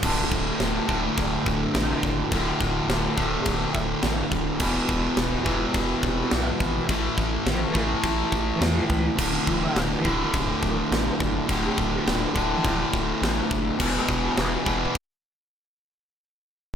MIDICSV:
0, 0, Header, 1, 4, 480
1, 0, Start_track
1, 0, Tempo, 571973
1, 26, Time_signature, 4, 2, 24, 8
1, 6746, Tempo, 575816
1, 12532, End_track
2, 0, Start_track
2, 0, Title_t, "Distorted electric guitar"
2, 0, Program_c, 0, 30
2, 21, Note_on_c, 0, 38, 85
2, 35, Note_on_c, 0, 45, 98
2, 48, Note_on_c, 0, 50, 96
2, 733, Note_off_c, 0, 50, 0
2, 737, Note_on_c, 0, 50, 77
2, 738, Note_off_c, 0, 45, 0
2, 753, Note_on_c, 0, 45, 65
2, 761, Note_off_c, 0, 38, 0
2, 764, Note_on_c, 0, 38, 61
2, 1928, Note_off_c, 0, 50, 0
2, 1929, Note_off_c, 0, 38, 0
2, 1936, Note_off_c, 0, 45, 0
2, 1939, Note_on_c, 0, 38, 93
2, 1955, Note_on_c, 0, 45, 93
2, 1966, Note_on_c, 0, 50, 91
2, 2646, Note_off_c, 0, 50, 0
2, 2649, Note_off_c, 0, 38, 0
2, 2656, Note_on_c, 0, 50, 89
2, 2657, Note_off_c, 0, 45, 0
2, 2671, Note_on_c, 0, 45, 75
2, 2684, Note_on_c, 0, 38, 68
2, 3846, Note_off_c, 0, 50, 0
2, 3852, Note_off_c, 0, 38, 0
2, 3854, Note_off_c, 0, 45, 0
2, 3855, Note_on_c, 0, 40, 91
2, 3872, Note_on_c, 0, 47, 99
2, 3882, Note_on_c, 0, 52, 101
2, 4566, Note_off_c, 0, 40, 0
2, 4570, Note_off_c, 0, 52, 0
2, 4573, Note_on_c, 0, 52, 96
2, 4574, Note_off_c, 0, 47, 0
2, 4590, Note_on_c, 0, 47, 74
2, 4602, Note_on_c, 0, 40, 69
2, 5765, Note_off_c, 0, 52, 0
2, 5772, Note_off_c, 0, 40, 0
2, 5773, Note_off_c, 0, 47, 0
2, 5776, Note_on_c, 0, 45, 87
2, 5789, Note_on_c, 0, 52, 104
2, 5803, Note_on_c, 0, 57, 112
2, 6487, Note_off_c, 0, 45, 0
2, 6487, Note_off_c, 0, 57, 0
2, 6490, Note_on_c, 0, 57, 76
2, 6494, Note_off_c, 0, 52, 0
2, 6508, Note_on_c, 0, 52, 77
2, 6520, Note_on_c, 0, 45, 65
2, 7685, Note_off_c, 0, 45, 0
2, 7688, Note_on_c, 0, 38, 91
2, 7689, Note_off_c, 0, 52, 0
2, 7703, Note_on_c, 0, 45, 89
2, 7712, Note_off_c, 0, 57, 0
2, 7715, Note_on_c, 0, 50, 106
2, 8405, Note_off_c, 0, 50, 0
2, 8407, Note_off_c, 0, 45, 0
2, 8408, Note_on_c, 0, 50, 83
2, 8426, Note_on_c, 0, 45, 79
2, 8432, Note_off_c, 0, 38, 0
2, 8435, Note_on_c, 0, 38, 67
2, 9599, Note_off_c, 0, 50, 0
2, 9601, Note_off_c, 0, 38, 0
2, 9608, Note_off_c, 0, 45, 0
2, 9611, Note_on_c, 0, 38, 86
2, 9627, Note_on_c, 0, 45, 106
2, 9639, Note_on_c, 0, 50, 104
2, 10322, Note_off_c, 0, 38, 0
2, 10323, Note_off_c, 0, 50, 0
2, 10330, Note_off_c, 0, 45, 0
2, 10333, Note_on_c, 0, 50, 81
2, 10347, Note_on_c, 0, 45, 80
2, 10361, Note_on_c, 0, 38, 67
2, 11525, Note_off_c, 0, 50, 0
2, 11532, Note_off_c, 0, 45, 0
2, 11533, Note_off_c, 0, 38, 0
2, 11536, Note_on_c, 0, 40, 91
2, 11553, Note_on_c, 0, 47, 91
2, 11566, Note_on_c, 0, 52, 98
2, 12248, Note_off_c, 0, 40, 0
2, 12248, Note_off_c, 0, 52, 0
2, 12256, Note_off_c, 0, 47, 0
2, 12258, Note_on_c, 0, 52, 81
2, 12273, Note_on_c, 0, 47, 82
2, 12284, Note_on_c, 0, 40, 67
2, 12532, Note_off_c, 0, 40, 0
2, 12532, Note_off_c, 0, 47, 0
2, 12532, Note_off_c, 0, 52, 0
2, 12532, End_track
3, 0, Start_track
3, 0, Title_t, "Analog synth bass"
3, 0, Program_c, 1, 38
3, 25, Note_on_c, 1, 26, 111
3, 190, Note_off_c, 1, 26, 0
3, 266, Note_on_c, 1, 26, 105
3, 431, Note_off_c, 1, 26, 0
3, 505, Note_on_c, 1, 26, 90
3, 670, Note_off_c, 1, 26, 0
3, 746, Note_on_c, 1, 26, 97
3, 911, Note_off_c, 1, 26, 0
3, 989, Note_on_c, 1, 26, 89
3, 1153, Note_off_c, 1, 26, 0
3, 1230, Note_on_c, 1, 26, 90
3, 1394, Note_off_c, 1, 26, 0
3, 1466, Note_on_c, 1, 33, 102
3, 1631, Note_off_c, 1, 33, 0
3, 1708, Note_on_c, 1, 30, 84
3, 1872, Note_off_c, 1, 30, 0
3, 1949, Note_on_c, 1, 26, 97
3, 2113, Note_off_c, 1, 26, 0
3, 2189, Note_on_c, 1, 26, 106
3, 2353, Note_off_c, 1, 26, 0
3, 2418, Note_on_c, 1, 26, 92
3, 2585, Note_off_c, 1, 26, 0
3, 2666, Note_on_c, 1, 26, 93
3, 2831, Note_off_c, 1, 26, 0
3, 2907, Note_on_c, 1, 26, 98
3, 3071, Note_off_c, 1, 26, 0
3, 3147, Note_on_c, 1, 26, 92
3, 3311, Note_off_c, 1, 26, 0
3, 3383, Note_on_c, 1, 33, 99
3, 3548, Note_off_c, 1, 33, 0
3, 3623, Note_on_c, 1, 26, 94
3, 3788, Note_off_c, 1, 26, 0
3, 3863, Note_on_c, 1, 28, 94
3, 4028, Note_off_c, 1, 28, 0
3, 4106, Note_on_c, 1, 28, 97
3, 4270, Note_off_c, 1, 28, 0
3, 4338, Note_on_c, 1, 28, 94
3, 4504, Note_off_c, 1, 28, 0
3, 4585, Note_on_c, 1, 28, 89
3, 4749, Note_off_c, 1, 28, 0
3, 4822, Note_on_c, 1, 28, 89
3, 4988, Note_off_c, 1, 28, 0
3, 5061, Note_on_c, 1, 28, 96
3, 5227, Note_off_c, 1, 28, 0
3, 5302, Note_on_c, 1, 35, 99
3, 5467, Note_off_c, 1, 35, 0
3, 5542, Note_on_c, 1, 32, 86
3, 5708, Note_off_c, 1, 32, 0
3, 5784, Note_on_c, 1, 33, 98
3, 5949, Note_off_c, 1, 33, 0
3, 6023, Note_on_c, 1, 33, 96
3, 6189, Note_off_c, 1, 33, 0
3, 6259, Note_on_c, 1, 33, 84
3, 6426, Note_off_c, 1, 33, 0
3, 6505, Note_on_c, 1, 33, 100
3, 6670, Note_off_c, 1, 33, 0
3, 6747, Note_on_c, 1, 33, 97
3, 6910, Note_off_c, 1, 33, 0
3, 6985, Note_on_c, 1, 33, 93
3, 7149, Note_off_c, 1, 33, 0
3, 7222, Note_on_c, 1, 40, 101
3, 7386, Note_off_c, 1, 40, 0
3, 7463, Note_on_c, 1, 37, 94
3, 7627, Note_off_c, 1, 37, 0
3, 7702, Note_on_c, 1, 26, 104
3, 7866, Note_off_c, 1, 26, 0
3, 7941, Note_on_c, 1, 26, 100
3, 8105, Note_off_c, 1, 26, 0
3, 8176, Note_on_c, 1, 26, 84
3, 8342, Note_off_c, 1, 26, 0
3, 8424, Note_on_c, 1, 26, 101
3, 8587, Note_off_c, 1, 26, 0
3, 8661, Note_on_c, 1, 26, 94
3, 8825, Note_off_c, 1, 26, 0
3, 8906, Note_on_c, 1, 26, 96
3, 9068, Note_off_c, 1, 26, 0
3, 9141, Note_on_c, 1, 33, 92
3, 9305, Note_off_c, 1, 33, 0
3, 9388, Note_on_c, 1, 30, 87
3, 9549, Note_off_c, 1, 30, 0
3, 9629, Note_on_c, 1, 26, 107
3, 9790, Note_off_c, 1, 26, 0
3, 9866, Note_on_c, 1, 26, 95
3, 10029, Note_off_c, 1, 26, 0
3, 10105, Note_on_c, 1, 26, 80
3, 10268, Note_off_c, 1, 26, 0
3, 10347, Note_on_c, 1, 26, 96
3, 10509, Note_off_c, 1, 26, 0
3, 10589, Note_on_c, 1, 26, 99
3, 10751, Note_off_c, 1, 26, 0
3, 10827, Note_on_c, 1, 26, 90
3, 10990, Note_off_c, 1, 26, 0
3, 11063, Note_on_c, 1, 33, 103
3, 11227, Note_off_c, 1, 33, 0
3, 11310, Note_on_c, 1, 30, 95
3, 11472, Note_off_c, 1, 30, 0
3, 11548, Note_on_c, 1, 28, 99
3, 11711, Note_off_c, 1, 28, 0
3, 11790, Note_on_c, 1, 28, 100
3, 11953, Note_off_c, 1, 28, 0
3, 12025, Note_on_c, 1, 28, 88
3, 12190, Note_off_c, 1, 28, 0
3, 12270, Note_on_c, 1, 28, 91
3, 12433, Note_off_c, 1, 28, 0
3, 12532, End_track
4, 0, Start_track
4, 0, Title_t, "Drums"
4, 23, Note_on_c, 9, 49, 123
4, 23, Note_on_c, 9, 52, 63
4, 24, Note_on_c, 9, 36, 122
4, 107, Note_off_c, 9, 49, 0
4, 107, Note_off_c, 9, 52, 0
4, 108, Note_off_c, 9, 36, 0
4, 265, Note_on_c, 9, 36, 99
4, 349, Note_off_c, 9, 36, 0
4, 502, Note_on_c, 9, 52, 58
4, 504, Note_on_c, 9, 38, 106
4, 586, Note_off_c, 9, 52, 0
4, 588, Note_off_c, 9, 38, 0
4, 746, Note_on_c, 9, 36, 88
4, 830, Note_off_c, 9, 36, 0
4, 987, Note_on_c, 9, 36, 114
4, 988, Note_on_c, 9, 52, 58
4, 1071, Note_off_c, 9, 36, 0
4, 1072, Note_off_c, 9, 52, 0
4, 1228, Note_on_c, 9, 36, 97
4, 1312, Note_off_c, 9, 36, 0
4, 1465, Note_on_c, 9, 52, 67
4, 1467, Note_on_c, 9, 38, 115
4, 1549, Note_off_c, 9, 52, 0
4, 1551, Note_off_c, 9, 38, 0
4, 1705, Note_on_c, 9, 36, 89
4, 1789, Note_off_c, 9, 36, 0
4, 1946, Note_on_c, 9, 36, 114
4, 1946, Note_on_c, 9, 52, 71
4, 2030, Note_off_c, 9, 36, 0
4, 2030, Note_off_c, 9, 52, 0
4, 2186, Note_on_c, 9, 36, 98
4, 2270, Note_off_c, 9, 36, 0
4, 2429, Note_on_c, 9, 52, 69
4, 2432, Note_on_c, 9, 38, 113
4, 2513, Note_off_c, 9, 52, 0
4, 2516, Note_off_c, 9, 38, 0
4, 2665, Note_on_c, 9, 36, 85
4, 2749, Note_off_c, 9, 36, 0
4, 2899, Note_on_c, 9, 52, 66
4, 2904, Note_on_c, 9, 36, 115
4, 2983, Note_off_c, 9, 52, 0
4, 2988, Note_off_c, 9, 36, 0
4, 3144, Note_on_c, 9, 36, 85
4, 3228, Note_off_c, 9, 36, 0
4, 3378, Note_on_c, 9, 52, 69
4, 3380, Note_on_c, 9, 38, 108
4, 3462, Note_off_c, 9, 52, 0
4, 3464, Note_off_c, 9, 38, 0
4, 3623, Note_on_c, 9, 36, 93
4, 3707, Note_off_c, 9, 36, 0
4, 3857, Note_on_c, 9, 49, 102
4, 3857, Note_on_c, 9, 52, 65
4, 3862, Note_on_c, 9, 36, 109
4, 3941, Note_off_c, 9, 49, 0
4, 3941, Note_off_c, 9, 52, 0
4, 3946, Note_off_c, 9, 36, 0
4, 4103, Note_on_c, 9, 36, 94
4, 4187, Note_off_c, 9, 36, 0
4, 4337, Note_on_c, 9, 52, 66
4, 4340, Note_on_c, 9, 38, 112
4, 4421, Note_off_c, 9, 52, 0
4, 4424, Note_off_c, 9, 38, 0
4, 4582, Note_on_c, 9, 36, 89
4, 4666, Note_off_c, 9, 36, 0
4, 4817, Note_on_c, 9, 52, 67
4, 4821, Note_on_c, 9, 36, 114
4, 4901, Note_off_c, 9, 52, 0
4, 4904, Note_off_c, 9, 36, 0
4, 5061, Note_on_c, 9, 36, 89
4, 5145, Note_off_c, 9, 36, 0
4, 5296, Note_on_c, 9, 52, 58
4, 5299, Note_on_c, 9, 38, 119
4, 5380, Note_off_c, 9, 52, 0
4, 5383, Note_off_c, 9, 38, 0
4, 5542, Note_on_c, 9, 36, 100
4, 5626, Note_off_c, 9, 36, 0
4, 5783, Note_on_c, 9, 36, 118
4, 5785, Note_on_c, 9, 52, 67
4, 5867, Note_off_c, 9, 36, 0
4, 5869, Note_off_c, 9, 52, 0
4, 6023, Note_on_c, 9, 36, 89
4, 6107, Note_off_c, 9, 36, 0
4, 6263, Note_on_c, 9, 52, 61
4, 6265, Note_on_c, 9, 38, 100
4, 6347, Note_off_c, 9, 52, 0
4, 6349, Note_off_c, 9, 38, 0
4, 6504, Note_on_c, 9, 36, 82
4, 6588, Note_off_c, 9, 36, 0
4, 6743, Note_on_c, 9, 52, 68
4, 6744, Note_on_c, 9, 36, 113
4, 6826, Note_off_c, 9, 52, 0
4, 6827, Note_off_c, 9, 36, 0
4, 6983, Note_on_c, 9, 36, 97
4, 7067, Note_off_c, 9, 36, 0
4, 7226, Note_on_c, 9, 52, 65
4, 7229, Note_on_c, 9, 38, 112
4, 7310, Note_off_c, 9, 52, 0
4, 7312, Note_off_c, 9, 38, 0
4, 7462, Note_on_c, 9, 36, 91
4, 7546, Note_off_c, 9, 36, 0
4, 7703, Note_on_c, 9, 36, 118
4, 7704, Note_on_c, 9, 49, 102
4, 7704, Note_on_c, 9, 52, 63
4, 7786, Note_off_c, 9, 36, 0
4, 7787, Note_off_c, 9, 49, 0
4, 7787, Note_off_c, 9, 52, 0
4, 7942, Note_on_c, 9, 36, 99
4, 8025, Note_off_c, 9, 36, 0
4, 8182, Note_on_c, 9, 52, 67
4, 8185, Note_on_c, 9, 38, 107
4, 8266, Note_off_c, 9, 52, 0
4, 8268, Note_off_c, 9, 38, 0
4, 8422, Note_on_c, 9, 36, 86
4, 8506, Note_off_c, 9, 36, 0
4, 8663, Note_on_c, 9, 36, 118
4, 8667, Note_on_c, 9, 52, 59
4, 8746, Note_off_c, 9, 36, 0
4, 8750, Note_off_c, 9, 52, 0
4, 8903, Note_on_c, 9, 36, 87
4, 8987, Note_off_c, 9, 36, 0
4, 9149, Note_on_c, 9, 52, 56
4, 9152, Note_on_c, 9, 38, 111
4, 9232, Note_off_c, 9, 52, 0
4, 9235, Note_off_c, 9, 38, 0
4, 9385, Note_on_c, 9, 36, 94
4, 9468, Note_off_c, 9, 36, 0
4, 9624, Note_on_c, 9, 36, 123
4, 9628, Note_on_c, 9, 52, 70
4, 9708, Note_off_c, 9, 36, 0
4, 9712, Note_off_c, 9, 52, 0
4, 9864, Note_on_c, 9, 36, 88
4, 9948, Note_off_c, 9, 36, 0
4, 10109, Note_on_c, 9, 52, 60
4, 10112, Note_on_c, 9, 38, 104
4, 10193, Note_off_c, 9, 52, 0
4, 10195, Note_off_c, 9, 38, 0
4, 10345, Note_on_c, 9, 36, 90
4, 10429, Note_off_c, 9, 36, 0
4, 10586, Note_on_c, 9, 36, 127
4, 10590, Note_on_c, 9, 52, 69
4, 10670, Note_off_c, 9, 36, 0
4, 10673, Note_off_c, 9, 52, 0
4, 10827, Note_on_c, 9, 36, 92
4, 10911, Note_off_c, 9, 36, 0
4, 11075, Note_on_c, 9, 52, 70
4, 11078, Note_on_c, 9, 38, 121
4, 11158, Note_off_c, 9, 52, 0
4, 11161, Note_off_c, 9, 38, 0
4, 11307, Note_on_c, 9, 36, 89
4, 11390, Note_off_c, 9, 36, 0
4, 11548, Note_on_c, 9, 36, 114
4, 11548, Note_on_c, 9, 52, 76
4, 11548, Note_on_c, 9, 57, 109
4, 11631, Note_off_c, 9, 36, 0
4, 11631, Note_off_c, 9, 52, 0
4, 11631, Note_off_c, 9, 57, 0
4, 11787, Note_on_c, 9, 36, 100
4, 11870, Note_off_c, 9, 36, 0
4, 12026, Note_on_c, 9, 52, 65
4, 12028, Note_on_c, 9, 38, 110
4, 12109, Note_off_c, 9, 52, 0
4, 12112, Note_off_c, 9, 38, 0
4, 12269, Note_on_c, 9, 36, 91
4, 12352, Note_off_c, 9, 36, 0
4, 12532, End_track
0, 0, End_of_file